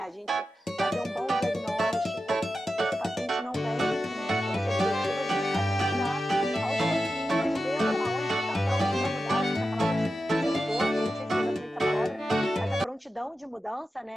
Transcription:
0.28 B3 E4 C#5 G#5
0.67 C#5
0.79 B3 G4 D5 G5
0.92 D#5
1.05 D5
1.17 G4
1.29 B3 G4 B4 D5 G5
1.43 D5
1.55 C#5
1.68 D5
1.78 A3 E4 C#5 E5 A5
1.93 F5
2.05 E5
2.17 A4
2.28 A3 E4 C#5 A5
2.42 E5
2.55 F#5
2.67 E5
2.78 A3 F#4 C#5 D5 F#5
2.92 E5
3.04 F#5
3.17 D5
3.29 A3 F#4 D5 F#5
3.54 D3 F#4
3.79 D3 A3 D4 F#4 D5 F#5
3.91 D4 F#4
4.04 B2
4.17 D4
4.29 A2 A3 F#4 D5 F#5
4.42 A4
4.54 G2 G4 B4
4.67 C#5
4.79 D3 G3 B3 G4 D5 G5
4.93 C5
5.04 D3 C#5
5.29 D3 G3 B3 G4 D5 G5
5.42 F#5
5.54 G2 G5
5.79 D3 G3 B3 G4 D5 G5
5.92 B3 G4
6.05 D3
6.29 D3 G3 B3 G4 D5 G5
6.42 B3 G4 D5
6.54 A2 A4 E5
6.67 E5
6.79 E3 A3 C#4 E4 C#5 F5 A5
6.92 C#4 E4 E5
7.05 E2
7.29 E3 A3 C#4 E4 C#5 A5
7.42 C#4 E4
7.55 D3 F#4
7.79 D3 A3 D4 F#4 D5 F#5
7.92 D4 F#4
8.05 B2
8.18 D4
8.29 A2 A3 F#4 D5 F#5
8.43 A4
8.55 G2 G4 B4
8.68 C#5
8.79 D3 G3 B3 G4 D5 G5
8.92 B3 G4 C5
9.04 D3 C#5
9.29 D3 G3 B3 G4 D5 G5
9.42 F#5
9.55 A2 E4
9.79 E3 A3 C#4 E4 C#5 A5
10.05 E2
10.29 E3 A3 C#4 E4 C#5 A5
10.42 C#4 E4 D5
10.55 D3 D4 F5
10.68 F5
10.79 D3 A3 D4 F#4 D5 F#5
10.93 D5
11.05 A2
11.30 D3 A3 D4 F#4 D5 F#5
11.43 D4 F#4
11.55 D3
11.80 D3 A3 D4 F#4 D5 F#5
12.05 A2
12.19 D4
12.30 D3 A3 D4 F#4 D5 F#5
12.43 D4 F#4 A4
12.56 G2 B4
12.68 C#5
12.80 D3 G3 B3 G4 D5 G5

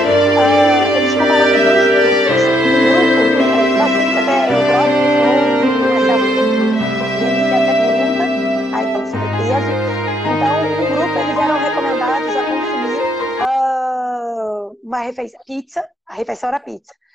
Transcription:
0.05 G2 D4 A#4 D5
0.26 G4
0.42 D4 A4
0.64 E4
0.79 D4 G4
1.02 C4
1.16 G4 A#4 D5
1.21 D4
1.39 G4
1.56 G3 E5
1.75 G4
1.94 A4 D5
2.11 G4
2.28 C2 E4 A4 C5
2.47 G4
2.64 C4
2.83 D4
3.01 C4
3.19 A#3
3.38 C4 G4 E5
3.57 G4
3.75 G3 E4
3.94 G4
4.11 F4 A4
4.31 G4
4.49 C2 D4 G4 D5
4.68 C5
4.86 C4 C5
5.05 D4
5.24 C4 A#4
5.43 A#3
5.62 C4 A4 C5
5.81 G4
6.01 G3
6.21 G4
6.40 A3 A4
6.60 G4
6.79 C2 G3 G4 E5
7.00 C5
7.20 C4
7.39 D4
7.59 C4
7.78 A#3
7.97 C4
8.16 G4
8.36 G3
8.56 G4
8.75 A4
8.94 G4
9.12 G#2 D#4 F4
9.33 G#4
9.51 A#4 G#5
9.69 C5
9.88 A#4
10.08 G#4
10.25 D#3 D#4 A#5
10.45 G#4
10.62 D4 A#4
10.81 C5
10.99 C4 A#4
11.18 G#4
11.36 D#4 C6
11.55 G#4
11.73 F4 A#4
11.91 C5
12.09 D#4 A#4
12.28 G#4
12.46 D#4 F4 G#5
12.64 G#4
12.83 A#4
13.00 C5 A#5
13.20 A#4 C6
13.39 G#4 D6

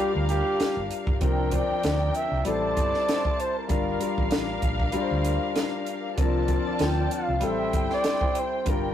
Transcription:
Already playing: G3 D4 F4 A#4 B4 C5 F5
0.00 G4
0.15 D2
0.29 G4, closed hi-hat
0.60 muted fingered electric bass stroke, snare, closed hi-hat
0.77 G1
0.91 closed hi-hat
1.07 G1, kick
1.20 C2 F3 C4 D4 A#4 G5, kick, closed hi-hat
1.51 F3 C4 D4 C5 D5, kick, closed hi-hat
1.70 muted fingered electric bass stroke
1.83 D2 D5, snare, closed hi-hat
2.15 E5, closed hi-hat
2.32 C2
2.45 A1 G3 C4 E4 A4 C5 D5 A5, closed hi-hat
2.77 G1, kick, closed hi-hat
2.94 snare
3.09 snare, closed hi-hat
3.25 kick
3.40 C5, closed hi-hat
3.58 A#4
3.68 G1 G3 D4 F4 A#4 F5, kick, closed hi-hat
4.00 G3 D4 F4 A#4, closed hi-hat
4.18 A1, kick
4.31 snare, closed hi-hat
4.62 A#1, kick, closed hi-hat
4.80 kick
4.92 G3 D4 F4 A#4, muted fingered electric bass stroke, closed hi-hat
5.02 C5
5.11 D2
5.25 closed hi-hat
5.56 snare, closed hi-hat
5.86 closed hi-hat
6.17 C2 F3 C4 D4 F4 A#4 D5 A5, kick, closed hi-hat
6.47 F3 C4 D4 A#4, kick, closed hi-hat
6.66 muted fingered electric bass stroke
6.74 A5
6.79 D2 G5, snare, closed hi-hat
7.11 F5, closed hi-hat
7.28 C2
7.41 A1 G3 C4 E4 A4 C5 G5, closed hi-hat
7.46 E5
7.73 G1, kick, closed hi-hat
7.90 D5, snare
8.04 snare, closed hi-hat
8.21 kick
8.35 C5, closed hi-hat
8.65 G1 G3 D4 F4 A#4 G5, kick, closed hi-hat
8.70 A#4

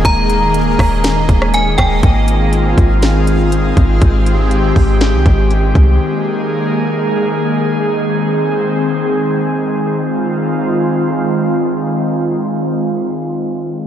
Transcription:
Already playing: D#3 G#3 A#3 G#4 D#5
0.05 D#1 A#5, kick, closed hi-hat
0.30 closed hi-hat
0.54 closed hi-hat
0.79 D#1, kick, cross-stick, open hi-hat
1.04 snare, closed hi-hat
1.29 D#1, kick, closed hi-hat
1.42 cross-stick
1.54 G#5, closed hi-hat
1.78 D#1 G5, kick, cross-stick, closed hi-hat
2.03 G#1 D#3 G#3 C4 F4 G#4 F5, kick, closed hi-hat
2.28 closed hi-hat
2.53 closed hi-hat
2.78 G#1, kick, closed hi-hat
3.02 snare, closed hi-hat
3.27 closed hi-hat
3.52 closed hi-hat
3.77 G#1, kick, closed hi-hat
4.02 G#1 G4, kick, closed hi-hat
4.26 closed hi-hat
4.51 closed hi-hat
4.76 G#1, kick, open hi-hat
5.01 snare, closed hi-hat
5.13 C2
5.26 G#1, kick, closed hi-hat
5.51 closed hi-hat
5.75 C2, kick, closed hi-hat
6.00 D#3 A#3 G#4
7.98 C4
9.97 D#3 G#3 C4 F4

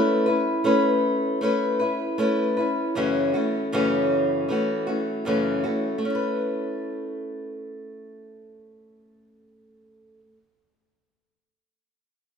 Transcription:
Already playing: A3 C#4 E4 B4
0.26 C#4 E4 B4
0.64 A3 C#4 E4 B4
1.41 A3 C#4 E4 B4
1.79 C#4 E4 B4
2.18 A3 C#4 E4 B4
2.57 C#4 E4 B4
2.95 F#2 C#3 E3 A3 C#4 F#4
3.34 E3 A3 C#4 F#4
3.72 F#2 C#3 E3 A3 C#4 F#4
4.49 E3 A3 C#4 F#4
4.87 E3 A3 C#4 F#4
5.25 F#2 C#3 E3 A3 C#4 F#4
5.64 E3 A3 C#4 F#4
5.98 A3
6.05 C#4
6.10 E4
6.15 B4

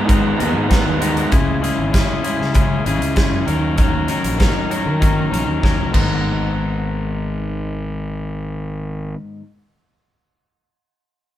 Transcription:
Already playing: G#2
0.05 G#2 D#3 G#3 B3 D#4 A#4, kick, closed hi-hat
0.37 D#2 G#2 D#3 G#3 B3 D#4 A#4, closed hi-hat
0.57 G#2
0.67 G#2 D#3 G#3 B3 D#4 A#4, kick, closed hi-hat
0.72 snare
0.87 D#2
0.99 G#2 D#3 G#3 B3 D#4 A#4, closed hi-hat
1.17 closed hi-hat
1.30 C#2 C#3 G#3 C#4 E4 G#4, kick, closed hi-hat
1.61 C#3 G#3 C#4 E4 G#4, closed hi-hat
1.78 G#1
1.91 C#3 G#3 C#4 E4 G#4, kick, snare, closed hi-hat
2.22 C#3 G#3 C#4 E4 G#4, closed hi-hat
2.41 C#3, snare
2.53 C#3 G#3 C#4 E4 G#4, kick, closed hi-hat
2.85 G#1 C#3 G#3 C#4 E4 G#4, closed hi-hat
3.01 C#2, closed hi-hat
3.16 C#3 G#3 C#4 E4 G#4, kick, snare, closed hi-hat
3.32 F#2
3.45 D#2 D#3 F#3 C#4 D#4 A#4, closed hi-hat
3.76 D#3 F#3 C#4 D#4 A#4, kick, closed hi-hat
4.07 D#3 F#3 C#4 D#4 A#4, closed hi-hat
4.24 A#1, closed hi-hat
4.37 D#3 F#3 C#4 D#4 A#4, kick, snare, closed hi-hat
4.69 D#3 F#3 C#4 D#4 A#4, closed hi-hat
4.86 D#3
5.00 D#3 F#3 C#4 D#4 A#4, kick, closed hi-hat
5.30 A#1 D#3 F#3 C#4 D#4 A#4, closed hi-hat
5.48 D#2
5.62 D#2 D#3 F#3 C#4 D#4 A#4, kick, snare
5.80 C#2
5.91 G#1 G#2 D#3 G#3 B3 D#4, kick, crash
5.95 A#4

